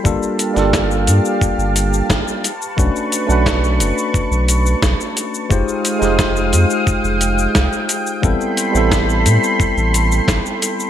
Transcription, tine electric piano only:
\new Staff \with { instrumentName = "Tine electric piano" } { \time 4/4 \key b \phrygian \tempo 4 = 88 <g bes d' f' a'>8. <g bes d' f' a'>2~ <g bes d' f' a'>8. r8 | <a cis' d' fis' b'>8. <a cis' d' fis' b'>2.~ <a cis' d' fis' b'>16 | <aes ees' f' g' c''>8. <aes ees' f' g' c''>2.~ <aes ees' f' g' c''>16 | <g b c' e' a'>8. <g b c' e' a'>2.~ <g b c' e' a'>16 | }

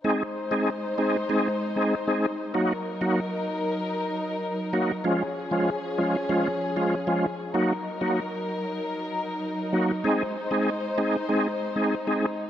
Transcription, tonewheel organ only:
\new Staff \with { instrumentName = "Tonewheel organ" } { \time 4/4 \key aes \mixolydian \tempo 4 = 96 <aes c' ees' aes'>16 r8 <aes c' ees' aes'>16 r8 <aes c' ees' aes'>16 r16 <aes c' ees' aes'>16 r8 <aes c' ees' aes'>16 r16 <aes c' ees' aes'>16 r8 | <ges bes ees' ges'>16 r8 <ges bes ees' ges'>16 r2 r8 <ges bes ees' ges'>16 r16 | <f aes des' f'>16 r8 <f aes des' f'>16 r8 <f aes des' f'>16 r16 <f aes des' f'>16 r8 <f aes des' f'>16 r16 <f aes des' f'>16 r8 | <ges bes ees' ges'>16 r8 <ges bes ees' ges'>16 r2 r8 <ges bes ees' ges'>16 r16 |
<aes c' ees' aes'>16 r8 <aes c' ees' aes'>16 r8 <aes c' ees' aes'>16 r16 <aes c' ees' aes'>16 r8 <aes c' ees' aes'>16 r16 <aes c' ees' aes'>16 r8 | }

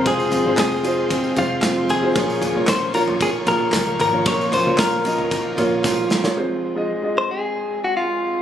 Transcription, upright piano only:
<<
  \new Staff \with { instrumentName = "Upright piano" } { \time 4/4 \key bes \minor \tempo 4 = 114 <aes f' c''>8. <aes f' c''>8. <aes f' c''>4 <aes f' c''>4~ <aes f' c''>16 <aes f' c''>16 | <bes f' des''>8. <bes f' des''>8. <bes f' des''>4 <bes f' aes'>4~ <bes f' aes'>16 <bes f' des''>16 | <bes f' bes'>8. <bes f' des''>8. <bes f' ees''>4 <bes f' des''>4~ <bes f' des''>16 <bes f' des''>16 | <aes f' c''>8. <aes f' ees''>8 <aes f' ees''>4.~ <aes f' ees''>16 r4 | }
  \new Staff \with { instrumentName = "Upright piano" } { \clef bass \time 4/4 \key bes \minor c4. r2 r8 | <bes, f>4. r2 r8 | <bes, f>4. r2 r8 | c4. r2 r8 | }
>>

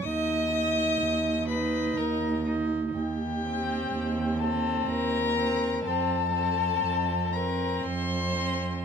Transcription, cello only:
\new Staff \with { instrumentName = "Cello" } { \clef bass \time 3/4 \key b \lydian \tempo 4 = 62 dis,4 dis,4 dis,4 | \key f \mixolydian ees,4 ees,4 ees,4 | f,4 f,4 f,4 | }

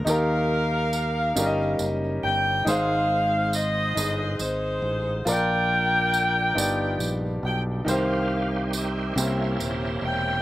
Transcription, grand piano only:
\new Staff \with { instrumentName = "Grand piano" } { \time 6/8 \key ees \major \tempo 4. = 46 <ees ees' g' bes'>4. <g des' ees' g' bes' d'' ees''>4. | <aes, ees' aes' c''>4. <ees' aes' ees''>4. | <bes, f' bes' d''>4. <g, b ees' f' g' d''>4. | <c ees g' c''>4. <c bes des' e' g' c''>4. | }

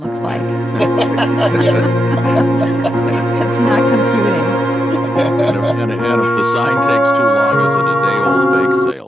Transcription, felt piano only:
\new Staff \with { instrumentName = "Felt piano" } { \time 4/4 \key bes \minor \tempo 4 = 81 bes,4 <des' f' c''>4 f4 <des' f' c''>4 | bes,4 <des' f' c''>4 des'4 <des' f' c''>4 | bes,4 <des' f' des''>4 des4 <c' des' f''>4 | }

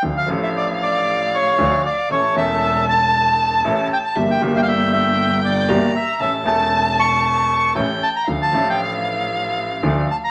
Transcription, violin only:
\new Staff \with { instrumentName = "Violin" } { \time 4/4 \key d \minor \tempo 4 = 116 f''1 | a''1 | e''4 g''2 bes''4 | a''2. g''4 |
f''1 | }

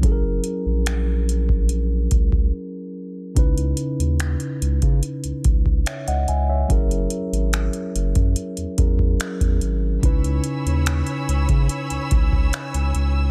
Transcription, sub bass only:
\new Staff \with { instrumentName = "Sub bass" } { \clef bass \time 4/4 \key cis \dorian \tempo 4 = 72 fis,,8 r16 ais,,4.~ ais,,16 cis,8 r4 | cis,8 r16 dis,8 r16 cis,16 cis16 r16 cis,16 cis,8 r16 cis,16 cis,8 | fis,,8 r16 gis,,8 r16 fis,,16 fis,16 r16 e,16 e,8 r16 e,16 gis,,8 | cis,8 r16 dis,8 r16 cis,16 cis16 r16 cis,16 cis,8 r16 cis,16 cis,8 | }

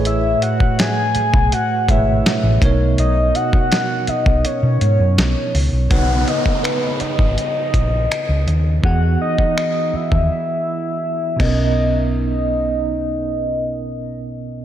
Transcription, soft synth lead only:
\new Staff \with { instrumentName = "Soft synth lead" } { \time 4/4 \key b \major \tempo 4 = 82 e''8 fis''8 gis''4 fis''8 e''4 r8 | dis''8 fis''4 dis''8 cis''4. r8 | fis''8 dis''8 b'8 dis''8 dis''4. r8 | fis''8 dis''4 e''8 e''4. dis''8~ |
dis''1 | }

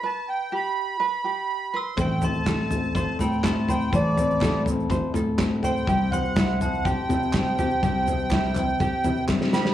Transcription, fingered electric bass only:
\new Staff \with { instrumentName = "Fingered electric bass" } { \clef bass \time 4/4 \key a \dorian \tempo 4 = 123 r1 | a,,2 a,,16 r16 a,4. | a,,2 a,,16 r16 a,4. | c,2 c,16 r16 c4. |
c,2 c,16 r16 c4. | }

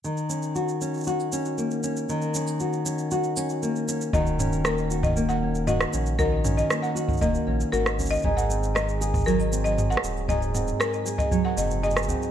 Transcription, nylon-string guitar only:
\new Staff \with { instrumentName = "Nylon-string guitar" } { \time 4/4 \key ees \dorian \tempo 4 = 117 ees8 des'8 ges'8 des'8 ges'8 des'8 bes8 des'8 | ees8 des'8 ges'8 des'8 ges'8 des'8 bes8 des'8 | <ees ges'>8 des'8 bes8 ges'8 bes8 des'8 ges'8 des'8 | <ees ges'>8 des'8 bes8 ges'8 bes8 des'8 ges'8 des'8 |
<aes, aes'>8 c'8 aes8 aes'8 ges8 c'8 aes'8 c'8 | <aes, aes'>8 c'8 aes8 aes'8 ges8 c'8 aes'8 c'8 | }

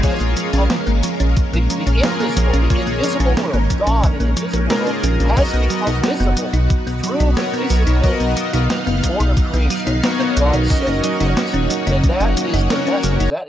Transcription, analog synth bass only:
\new Staff \with { instrumentName = "Analog synth bass" } { \clef bass \time 4/4 \key ais \phrygian \tempo 4 = 90 r16 ais,,16 r16 ais,,16 r16 gis,,16 r16 ais,,16 r16 ais,,16 r16 ais,,16 r8 ais,,16 ais,,16 | r16 ais,,16 r16 ais,,16 r16 gis,,16 r16 ais,,16 r16 ais,,16 r16 ais,,16 r8 ais,,16 ais,,16 | r16 b,,16 r16 b,,16 r16 fis,,16 r16 b,,16 r16 b,,16 r16 b,,16 r8 b,,16 b,,16 | r16 b,,16 r16 b,,16 r16 fis,,16 r16 b,,16 r16 b,,16 r16 b,,16 r8 b,,16 b,,16 |
r16 fis,,16 r16 fis,,16 r16 dis,,16 r16 fis,,16 r16 fis,,16 r16 fis,,16 r8 fis,,16 fis,,16 | }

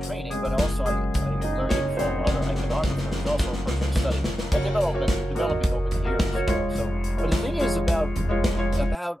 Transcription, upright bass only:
\new Staff \with { instrumentName = "Upright bass" } { \clef bass \time 4/4 \key ges \lydian \tempo 4 = 107 ges,,8. ges,,16 ges,,4 ges,,4 ges,,8 f,,8 | ges,,4 ges,,4. des,4 f,,8 | ges,,4. aes,,8 ges,,4 ges,,8 f,,8 | f,,4 f,,4. f,,4. | }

